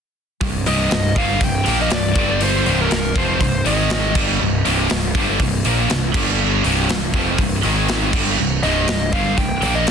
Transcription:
0.41 C1 C2 G2, kick, open hi-hat
0.66 C1 C2 G2 C3 D#5, open hi-hat
0.91 C1 C2 G2, snare, open hi-hat
1.16 G1 G2 D3 G3 F5, kick, open hi-hat
1.41 C1 C2 G2 G5, kick, open hi-hat
1.66 A#1 A#2 F3 A#3, open hi-hat
1.81 D#5
1.90 C1 C2 G2 D5, snare, open hi-hat
2.15 G1 G2 D3 G3, kick, open hi-hat
2.41 C5, open hi-hat
2.66 C1 C2 G2 C3, open hi-hat
2.82 A#4
2.91 C1 C2 G2, snare, open hi-hat
3.15 F1 F2 C3 F3 C5, kick, open hi-hat
3.40 C1 C2 G2 C5, kick, open hi-hat
3.65 G#1 G#2 D#3 G#3 D#5, open hi-hat
3.90 snare, open hi-hat
4.15 G1 G2 D3 G3, kick, crash
4.40 C1 C2 G2
4.65 C1 C2 G2 C3, open hi-hat
4.90 C1 C2 G2, snare, open hi-hat
5.15 G1 G2 D3 G3, kick, open hi-hat
5.40 C1 C2 G2, kick, open hi-hat
5.65 A#1 A#2 F3 A#3, open hi-hat
5.90 C1 C2 G2, snare, open hi-hat
6.14 G1 G2 D3 G3, kick, crash
6.64 C1 C2 G2 C3, open hi-hat
6.89 C1 C2 G2, snare, open hi-hat
7.14 F1 F2 C3 F3, kick, open hi-hat
7.38 C1 C2 G2, kick, open hi-hat
7.63 G#1 G#2 D#3 G#3, open hi-hat
7.88 snare, open hi-hat
8.13 G1 G2 D3 G3, kick, crash
8.39 C1 C2 G2
8.63 C1 C2 G2 C3 D#5, open hi-hat
8.88 C1 C2 G2, snare, open hi-hat
9.12 G1 G2 D3 G3 F5, kick, open hi-hat
9.38 C1 C2 G2 G5, kick, open hi-hat
9.62 A#1 A#2 F3 A#3, open hi-hat
9.75 D#5
9.87 open hi-hat

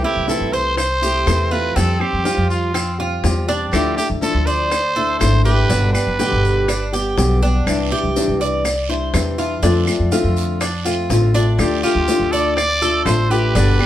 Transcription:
0.03 A3 C4 E4 G4
0.16 C2
0.28 C3 E3 A3 C4 E4 A4, high bongo, maracas
0.40 C2
0.52 C5, high bongo, maracas
0.77 C5, muted nylon-string guitar stroke, high bongo, claves, maracas
1.02 A3 C4 E4 G4, high bongo, maracas
1.26 E2 C3 E3 A3 C4 E4, high bongo, low bongo, claves, maracas
1.51 A3 C4 E4 F4 B4, high bongo, maracas
1.76 F2 F3 G3 C4 G4 A4, high bongo, maracas
2.00 G3 C4 G4, high bongo, claves
2.13 F2
2.24 F3 G3 C4 F4 G4, high bongo, maracas
2.37 F2
2.50 F4, maracas
2.74 C4, muted nylon-string guitar stroke, high bongo, claves, maracas
2.98 G3 C4 F4 G4, high bongo
3.23 E2 F3 G3 C4 G4, high bongo, low bongo, maracas
3.48 G3 C4 D4 G4, high bongo, maracas
3.72 D2 D3 F3 A3 D4 E4 G4, high bongo, claves, maracas
3.97 A3 D4 E4 G4, maracas
4.10 D2
4.21 D3 F3 A3 D4 E4 A4, high bongo, maracas
4.34 D2
4.46 C5 D5, high bongo, maracas
4.71 muted nylon-string guitar stroke, high bongo, claves, maracas
4.96 A3 D4 E4 A4, high bongo
5.19 G#1 D3 F3 A3 D4 E4 C5, high bongo, low bongo, claves, maracas
5.45 A3 D4 E4 G4 B4, high bongo, maracas
5.69 G1 B2 D3 G3 B3 D4 G4, high bongo, maracas
5.93 G3 B3 G4 B4, high bongo, claves, maracas
6.07 G1
6.18 B2 D3 G3 B3 G4, high bongo, maracas
6.32 G1
6.45 maracas
6.68 D4, muted nylon-string guitar stroke, high bongo, claves, maracas
6.92 G3 B3 G4, high bongo, maracas
7.17 B1 B2 D3 G3 B3 G4, high bongo, low bongo, maracas
7.42 G3 B3 D4 G4, high bongo, maracas
7.66 C2 C3 E3 G3 D4 E4, high bongo, long guiro, claves, maracas
7.91 G3 D4 E4 G4
8.04 C2
8.16 C3 E3 G3 D4 E4, high bongo, short guiro, maracas
8.28 C2
8.41 D5, high bongo, short guiro, maracas
8.65 muted nylon-string guitar stroke, high bongo, long guiro, claves, maracas
8.89 G3 D4 E4 C5, high bongo
9.13 E2 C3 E3 G3 D4 E4, high bongo, low bongo, short guiro, claves, maracas
9.38 G3 D4 E4 F4, high bongo, short guiro, maracas
9.62 F2 D3 A3 C4 D4 F4, high bongo, long guiro, maracas
9.87 A3 C4 F4, high bongo, claves, maracas
9.99 F2
10.12 D3 A3 C4 F4, high bongo, short guiro, maracas
10.24 F2
10.36 short guiro, maracas
10.61 D4, muted nylon-string guitar stroke, high bongo, long guiro, claves, maracas
10.85 A3 C4 F4, high bongo, maracas
11.10 A1 D3 A3 C4 F4, high bongo, low bongo, short guiro, maracas
11.34 A3 C4 D4 F4, high bongo, short guiro, maracas
11.58 D2 D3 A3 D4 F4 G4, high bongo, long guiro, claves, maracas
11.83 A3 D4 F4 G4, maracas
11.95 D2
12.07 D3 A3 D4 F4, high bongo, short guiro, maracas
12.20 D2
12.31 A4 D5, high bongo, short guiro, maracas
12.56 D5, muted nylon-string guitar stroke, high bongo, long guiro, claves, maracas
12.81 A3 D4 F4 A4, high bongo, maracas
13.05 A1 D3 A3 D4 F4 C5, high bongo, low bongo, short guiro, claves, maracas
13.30 A3 D4 F4 G4 B4, high bongo, short guiro, maracas
13.55 G1 B2 D3 G3 B3 D4 G4, high bongo, long guiro, maracas
13.79 G3 B3 G4, high bongo, claves

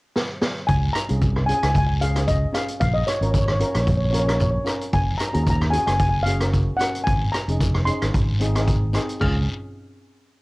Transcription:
0.15 snare
0.41 snare
0.67 C#2 G#5, kick, closed hi-hat, long guiro
0.93 A#5, cross-stick, closed hi-hat, short guiro
1.08 C2 C#4 F4 G#4, closed hi-hat
1.21 kick, closed hi-hat, short guiro
1.36 cross-stick
1.46 C#4 F4 G#4 G#5, closed hi-hat
1.54 G#5
1.63 C#2 G#5, cross-stick, closed hi-hat
1.70 G#5
1.75 G#5, kick, closed hi-hat, long guiro
1.87 G#5
2.01 C#4 F4 G#4 F5, closed hi-hat
2.15 C#4 F4 G#4, cross-stick, closed hi-hat
2.27 D#5, kick, closed hi-hat, short guiro
2.53 C#4 F4 G#4 F5, cross-stick, closed hi-hat, short guiro
2.68 closed hi-hat
2.80 A#1 F5, kick, closed hi-hat, long guiro
2.94 D#5
3.07 C#5, cross-stick, closed hi-hat, short guiro
3.14 C#5
3.21 G#1 C#4 F4 A#4 C#5, closed hi-hat
3.31 C#5, kick, closed hi-hat, short guiro
3.39 C#5
3.46 C#5, cross-stick
3.52 C#5
3.60 C#4 F4 A#4 C#5, closed hi-hat
3.68 C#5
3.75 A#1 C#5, cross-stick, closed hi-hat
3.82 C#5
3.87 C#5, kick, closed hi-hat, long guiro
3.97 C#5
4.05 C#5
4.11 C#4 F4 A#4 C#5, closed hi-hat
4.20 C#5
4.26 C#4 F4 A#4 C#5, cross-stick, closed hi-hat
4.33 C#5
4.40 C#5, kick, closed hi-hat, short guiro
4.51 C#5
4.64 C#4 F4 A#4, cross-stick, closed hi-hat, short guiro
4.81 closed hi-hat
4.93 F#1 G#5, kick, closed hi-hat, long guiro
5.18 A#5, cross-stick, closed hi-hat, short guiro
5.28 A#5
5.33 D#2 C#4 F#4 G#4 A#5, closed hi-hat
5.43 A#5, kick, closed hi-hat, short guiro
5.50 A#5
5.61 cross-stick
5.70 C#4 F#4 G#4 G#5, closed hi-hat
5.78 G#5
5.87 F#1 G#5, cross-stick, closed hi-hat
5.93 G#5
5.99 G#5, kick, closed hi-hat, long guiro
6.09 G#5
6.23 C#4 F#4 F5, closed hi-hat
6.27 G#4
6.40 C#4 F#4 A#4, cross-stick, closed hi-hat
6.54 kick, closed hi-hat, short guiro
6.77 C#4 F#4 F#5, cross-stick, closed hi-hat, short guiro
6.81 A#4
6.95 closed hi-hat
7.04 G#1 G#5, kick, closed hi-hat, long guiro
7.32 A#5, cross-stick, closed hi-hat, short guiro
7.48 F1 C#4 D#4 G#4, closed hi-hat
7.60 kick, closed hi-hat, short guiro
7.74 cross-stick
7.85 C#4 D#4 G#4 C6, closed hi-hat
8.02 G#1, cross-stick, closed hi-hat
8.14 G#1, kick, closed hi-hat, long guiro
8.40 C4 D#4 G#4, closed hi-hat
8.55 C4 D#4 G#4, cross-stick, closed hi-hat
8.67 kick, closed hi-hat, short guiro
8.93 C4 D#4 G#4, cross-stick, closed hi-hat, short guiro
9.09 closed hi-hat
9.20 C#2 C#4 F4 G#4 F6, kick, crash, long guiro

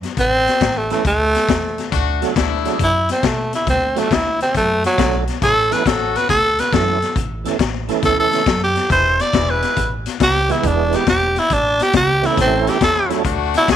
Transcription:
0.03 snare, closed hi-hat
0.17 A1 C4, kick, closed hi-hat
0.47 snare, closed hi-hat
0.61 A1, kick, snare, closed hi-hat
0.78 A3
0.90 E3 A3 C#4 E4 A4, snare, closed hi-hat
1.05 D2 A3, kick, closed hi-hat
1.34 snare, closed hi-hat
1.49 E2, kick, snare, closed hi-hat
1.78 snare, closed hi-hat
1.92 D2 A3 D4 F#4, kick, closed hi-hat
2.21 F#3 A3 D4 F#4 A4, snare, closed hi-hat
2.36 D2 A3 D4 E4, kick, snare, closed hi-hat
2.65 F#3 A3 D4 F#4 G#4, snare, closed hi-hat
2.79 F#2, kick, closed hi-hat
2.84 E4
3.09 C4, snare, closed hi-hat
3.23 B2 A3, kick, snare, closed hi-hat
3.53 E4, snare, closed hi-hat
3.67 D2 C4, kick, snare, closed hi-hat
3.96 F#3 A3 D4 F#4 A4, snare, closed hi-hat
4.11 D2 E4, kick, snare, closed hi-hat
4.40 C4, snare, closed hi-hat
4.55 F#2 A3, kick, snare, closed hi-hat
4.84 F#3, snare, closed hi-hat
4.98 B1 F#3 A3 D4 F#4 A4, kick, snare, closed hi-hat
5.27 snare, closed hi-hat
5.42 A1 A3 C#4 E4 A4, kick, closed hi-hat
5.71 E3 A3 C#4 E4 A4 B4, snare, closed hi-hat
5.86 A1 A3 C#4 F#4 A4, kick, snare, closed hi-hat
6.15 B4, snare, closed hi-hat
6.29 D2 A4, kick, snare, closed hi-hat
6.58 B4, snare, closed hi-hat
6.72 F#2 E3 A3 C#4 E4 F#4 A4, kick, snare, closed hi-hat
7.02 snare, closed hi-hat
7.16 A1, kick, closed hi-hat
7.44 E3 A3 C#4 E4 A4, snare, closed hi-hat
7.59 A1, kick, snare, closed hi-hat
7.88 E3 A3 C#4 E4 A4, snare, closed hi-hat
8.03 D2 A4, kick, snare, closed hi-hat
8.20 A4
8.32 snare, closed hi-hat
8.46 F#2, kick, snare, closed hi-hat
8.64 G4
8.76 snare, closed hi-hat
8.90 E1 G#3 B3 E4 C5, kick, closed hi-hat
9.19 D5, snare, closed hi-hat
9.33 E1 G#3 B3 E4, kick, snare, closed hi-hat
9.50 B4
9.62 snare, closed hi-hat
9.77 A1, kick, closed hi-hat
10.06 snare, closed hi-hat
10.20 C#2 G4, kick, snare, closed hi-hat
10.48 E3 G#3 B3 E4 G#4, snare, closed hi-hat
10.63 E1 D4, kick, closed hi-hat
10.92 G4, snare, closed hi-hat
11.07 E1 G4, kick, snare, closed hi-hat
11.36 E4, snare, closed hi-hat
11.50 A1 D4, kick, closed hi-hat
11.79 G4, snare, closed hi-hat
11.93 C#2 G4, kick, snare, closed hi-hat
12.22 E3 A3 C#4 E4 A4, snare, closed hi-hat
12.37 A1 A3 C#4 E4, kick, snare, closed hi-hat
12.41 C4
12.67 G4, snare, closed hi-hat
12.81 E2 A3 C#4 E4 A4, kick, snare, closed hi-hat
13.09 F#3 A3 D4 F#4 A4, snare, closed hi-hat
13.24 D2 A3 D4 F#4, kick, closed hi-hat
13.54 E4, snare, closed hi-hat
13.68 D#2 A4, kick, snare, closed hi-hat

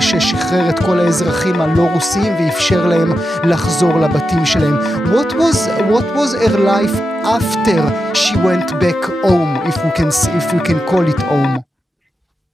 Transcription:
Already playing: A2 A3 C4 E4 A4
0.03 F#4 E5
0.07 E4
0.13 bodhran
0.23 G4 G5, bodhran
0.33 A3 C4 E4 F#4 A4 F#5, bodhran
0.60 C4 E4 A4, bodhran
0.70 E4 E5, bodhran
0.80 D2 A2 F#3 A3 D4 A4 D5, bodhran
1.07 bodhran
1.13 E4
1.17 C4 C5, bodhran
1.27 F#3 A3 B3 D4 A4 B4, bodhran
1.54 F#3 A3 D4 A4 D5, bodhran
1.64 F#4 F#5, bodhran
1.75 B3 D4 F#4 B4 F#5, bodhran
2.02 bodhran
2.12 G5, bodhran
2.18 B3 A4
2.22 D4 E4 F#4 B4 E5, bodhran
2.49 D4 F#4 B4, bodhran
2.55 F#4
2.59 D4 D5, bodhran
2.69 D2 A2 F#3 A3 D4 A4 D5, bodhran
2.96 bodhran
3.06 C4 C5, bodhran
3.16 F#3 A3 D4 A4 D5, bodhran
3.43 bodhran
3.54 bodhran
3.64 D2 A2 F#3 A3 D4 F#4 A4 F#5, bodhran
3.90 bodhran
4.00 G4 G5, bodhran
4.11 F#3 A3 D4 F#4 A4 F#5, bodhran
4.38 F#3 A3 D4 A4, bodhran
4.48 E5, bodhran
4.58 A2 A3 C4 D4 E4 A4 D5, bodhran
4.86 bodhran
4.94 C4 C5, bodhran
5.05 A3 B3 C4 E4 A4 B4, bodhran
5.32 C4 E4 A4 C5, bodhran
5.36 D4
5.41 C4 E5, bodhran
5.52 D2 A2 F#3 A3 D4 E4 A4 E5, bodhran
5.79 bodhran
5.89 F#4 F#5, bodhran
5.98 F#3 A3 D4 A4 D5, bodhran
6.37 bodhran
6.41 E4
6.46 A2 A3 C4 E4 A4 C5, bodhran
6.73 bodhran
6.83 D4 D5, bodhran
6.93 A3 C4 E4 A4 E5, bodhran
7.03 E4
7.13 E4
7.21 C4 E4 A4
7.31 bodhran
7.36 B4
7.40 D2 A2 D3 G3 A3 A4 A5, bodhran
7.68 bodhran
7.77 F#4 F#5, bodhran
7.87 D3 G3 A3 E4 A4 E5, bodhran
8.10 D4 F#4 A4
8.15 D3 G3 A3 D5, bodhran
8.25 F#5
8.34 C4 E4 G4 C5 E5, bodhran
8.61 bodhran
8.67 F#4
8.72 D4 D5, bodhran
8.81 C4 E4 G4 C5, bodhran
9.08 E4 G4 C5
9.28 B3 D4 G4 B4 G5, bodhran
9.55 bodhran
9.61 A4
9.65 F#4 F#5, bodhran
9.75 B3 D4 E4 F#4 B4 E5, bodhran
9.98 F#4
10.02 D4 D5, bodhran
10.12 F#4 F#5
10.23 D2 A2 D3 A3 D4 E4 F#4 E5, bodhran
10.50 bodhran
10.60 D4 D5, bodhran
10.70 D3 A3 C4 D4 F#4 C5, bodhran
10.93 D4
10.97 C4 C5, bodhran
11.17 E3 G3 B3 G4 G5, bodhran
11.44 bodhran

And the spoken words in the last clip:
ששחרר את כל האזרחים הלא רוסיים ואפשר להם לחזור לבתים שלהם. What was what was her life after she went back home, if we can if we can call it home?